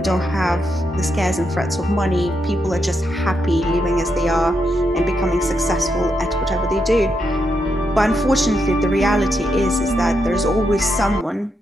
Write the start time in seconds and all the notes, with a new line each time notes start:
Already playing: A#3 E4 G4
0.03 D#2 D#3 D4 G4 A#4
0.49 D#2 D4
0.93 D#2 G4
1.38 F2 D4
1.83 D#2 G4
2.28 D#2 D4 G4
2.72 D#2 A#3
3.17 D#2 D4
3.62 F1 F3 F4 A4 D5 E5 C6
4.07 F1 D4
4.52 F1
4.96 G1 G4
5.19 A4
5.41 F1 D4 E4
5.86 F1 E4
6.31 F1 A4
6.75 F1 E4
7.20 F1 F3 D#4 G4 D5 D6
7.65 F1 A#3
8.10 F1 D4
8.54 G1 G4
8.99 F1 A#3 C4
9.44 F1 C4 D4
9.89 F1 A#3 G4
10.34 F1 D4
10.78 F1 F3 A4 E5 C6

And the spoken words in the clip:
don't have the scares and threats of money. People are just happy living as they are and becoming successful at whatever they do. But unfortunately, the reality is is that there's always someone